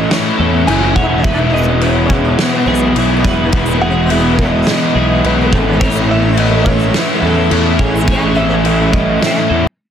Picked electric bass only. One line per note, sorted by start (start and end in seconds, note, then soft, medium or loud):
0.39 0.66 E2 medium
0.68 0.94 F#1 medium
0.96 1.22 E1 medium
1.24 2.34 E1 loud
2.66 2.93 B1 medium
2.95 3.22 B1 medium
3.24 3.51 E1 medium
3.53 4.62 E1 medium
4.95 5.21 B1 medium
5.24 5.50 B1 medium
5.53 5.79 G#1 medium
5.81 6.90 A1 medium
7.22 7.49 E2 medium
7.51 7.77 E2 medium
7.79 8.06 A1 medium
8.07 9.18 A1 medium
9.50 9.67 E2 medium